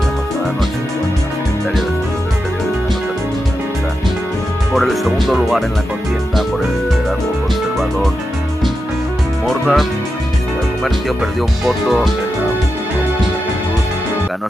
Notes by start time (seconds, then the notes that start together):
Already playing: D#4 G#4
0.02 C#2 C#3 E3 B3 D#4, kick, closed hi-hat, low conga
0.16 closed hi-hat, muted conga
0.30 E3 B3 D#4, muted clean electric guitar stroke, closed hi-hat, high conga
0.34 C#4
0.45 C#3 E3 B3 D#4, closed hi-hat
0.59 D#4, muted clean electric guitar stroke, kick, snare, muted conga
0.73 B2 C#3 E3 B3 D#4, closed hi-hat, muted conga
0.88 E3 B3 D#4, closed hi-hat
1.02 F#2, muted clean electric guitar stroke, closed hi-hat, low conga
1.16 C#3, muted clean electric guitar stroke, kick, closed hi-hat, high conga
1.30 E3 B3 D#4, closed hi-hat
1.45 G#2 B3 D#4, kick, closed hi-hat, high conga
1.60 muted clean electric guitar stroke, closed hi-hat
1.73 B3 D#4, muted clean electric guitar stroke, kick, snare, muted conga, high conga
1.77 F#4
1.87 E2 C#3, muted clean electric guitar stroke, closed hi-hat
2.02 E1 E3 B3 D#4 E4 G#4, open hi-hat, low conga
2.16 F1, muted clean electric guitar stroke, closed hi-hat
2.26 A4
2.30 F#1 F#3 A3 D#4 G#4, kick, closed hi-hat
2.36 G#4
2.44 F#4, closed hi-hat, muted conga
2.53 G#4
2.59 G#3 A3 D#4 F#4, closed hi-hat, high conga
2.73 B1 A3 D#4 G#4, closed hi-hat
2.87 A3 D#4 F#4, muted clean electric guitar stroke, kick, snare
3.01 F#3 A3 D#4 G#4, closed hi-hat, muted conga
3.15 A1 G#3 A3 C#4 D#4 G#4, closed hi-hat
3.31 muted clean electric guitar stroke, snare, closed hi-hat, low conga
3.44 F#3, muted clean electric guitar stroke, kick, closed hi-hat, muted conga, high conga
3.59 G#3 A3 D#4 G#4, closed hi-hat
3.73 C#2 A3 D#4 G#4, closed hi-hat, high conga
3.89 muted clean electric guitar stroke, closed hi-hat
4.01 F#2 A3 D#4, muted clean electric guitar stroke, kick, snare, high conga
4.06 F#4
4.16 F#3 A3 D#4 G#4, closed hi-hat, muted conga
4.31 F#1 A3 D#4 G#4, muted clean electric guitar stroke, open hi-hat, low conga
4.46 F1, muted clean electric guitar stroke, closed hi-hat
4.60 F#1 F#3 A3 D#4 G#4, kick, closed hi-hat
4.75 closed hi-hat
4.89 G#3 A3 D#4 F#4, muted clean electric guitar stroke, closed hi-hat, high conga
5.03 F#2 A3 D#4 G#4, closed hi-hat
5.17 A3 D#4 F#4, muted clean electric guitar stroke, kick, snare, muted conga
5.31 D#2 F#3 D#4 G#4, closed hi-hat
5.36 A3
5.46 G#3 A3 D#4, closed hi-hat
5.50 G#4
5.61 B1, closed hi-hat, low conga
5.74 F#3, muted clean electric guitar stroke, kick, closed hi-hat, muted conga, high conga
5.89 G#3 A3 D#4 G#4, closed hi-hat, muted conga
6.04 C#2 A3 D#4 F#4 G#4, closed hi-hat, high conga
6.19 muted clean electric guitar stroke, closed hi-hat
6.33 A3 D#4 A4, muted clean electric guitar stroke, kick, snare, high conga
6.47 A1 F#3, muted clean electric guitar stroke, closed hi-hat
6.61 B1 A3 B3 C#4 D#4 B4, open hi-hat, low conga
6.76 A#1, muted clean electric guitar stroke, closed hi-hat
6.89 B1 B2 F#3 C#4 D#4 A4, kick, closed hi-hat, muted conga
7.05 closed hi-hat, muted conga
7.17 A3 C#4 D#4 A4, muted clean electric guitar stroke, closed hi-hat, high conga
7.33 C#2 C#4 D#4 A4, closed hi-hat
7.47 C#4 D#4 A4, kick, snare
7.62 B2 F#3 C#4 D#4 A4, closed hi-hat
7.75 B1 A3 C#4 D#4 A4, closed hi-hat
7.80 D#4
7.90 muted clean electric guitar stroke, closed hi-hat, low conga
8.04 B2 F#3, muted clean electric guitar stroke, kick, closed hi-hat, high conga
8.19 A3 C#4 D#4 A4, closed hi-hat
8.33 D#2 C#4 D#4 A4, closed hi-hat, high conga
8.47 muted clean electric guitar stroke, closed hi-hat
8.61 B2 C#4 D#4, muted clean electric guitar stroke, kick, snare, high conga
8.75 B2 F#3, muted clean electric guitar stroke, closed hi-hat, muted conga
8.89 B1 C#4 D#4 B4, open hi-hat, low conga
9.04 C2, muted clean electric guitar stroke, closed hi-hat
9.08 F#4
9.18 C#2 C#3 E3 B3 D#4 E4 D#5, kick, closed hi-hat
9.22 E4
9.33 closed hi-hat
9.47 E3 B3 D#4, muted clean electric guitar stroke, closed hi-hat, high conga
9.60 C#3 E3 B3 D#4, closed hi-hat
9.64 F#4
9.76 B3 D#4, muted clean electric guitar stroke, kick, snare
9.89 G#2 C#3 E3 B3 D#4, closed hi-hat
10.03 E3 B3 D#4, closed hi-hat
10.09 E4
10.19 C#2, muted clean electric guitar stroke, snare, closed hi-hat, low conga
10.32 B1 B2 F#3 A3, muted clean electric guitar stroke, kick, closed hi-hat, high conga
10.37 F#4
10.47 A3 C#4 D#4 A4, closed hi-hat
10.61 A1 C#4 D#4 A4, kick, closed hi-hat, high conga
10.76 muted clean electric guitar stroke, closed hi-hat
10.89 C#4 D#4, kick, snare, high conga
11.04 B1 B2 F#3, muted clean electric guitar stroke, closed hi-hat, muted conga
11.19 E1 C#4 D#4 B4, open hi-hat, low conga
11.33 F1, muted clean electric guitar stroke, closed hi-hat
11.47 F#1 F#3 A3 F#4 A4 D#5 A5, muted clean electric guitar stroke, kick, crash, muted conga
11.62 A3 D#4 G#4, closed hi-hat, muted conga
11.75 G#3 A3 D#4 G#4, closed hi-hat, high conga
11.79 G#4
11.89 B1 A3 D#4, muted clean electric guitar stroke, closed hi-hat
12.05 A4, muted clean electric guitar stroke, kick, snare, muted conga
12.18 F#3 A3 D#4 G#4, closed hi-hat
12.33 A1 G#3 A3 D#4 F#4 A4, closed hi-hat
12.48 muted clean electric guitar stroke, closed hi-hat, low conga
12.62 F#3 D#4, muted clean electric guitar stroke, kick, closed hi-hat, high conga
12.75 G#3 A3 D#4, muted clean electric guitar stroke, closed hi-hat, muted conga
12.90 C#2 A3 D#4 G#4, closed hi-hat, high conga
12.94 F#4
13.05 muted clean electric guitar stroke, closed hi-hat
13.19 F#2 A3 D#4, muted clean electric guitar stroke, kick, snare, high conga
13.33 F#3, muted clean electric guitar stroke, closed hi-hat
13.48 F#1 A3 D#4 G#4, closed hi-hat, low conga
13.61 F1, muted clean electric guitar stroke, closed hi-hat
13.76 F#1 F#3, muted clean electric guitar stroke, kick, closed hi-hat
13.91 A3 D#4 G#4, closed hi-hat, muted conga
14.05 G#3 A3 D#4 G#4, closed hi-hat, high conga
14.09 G#4
14.19 F#2 A3 D#4, muted clean electric guitar stroke, closed hi-hat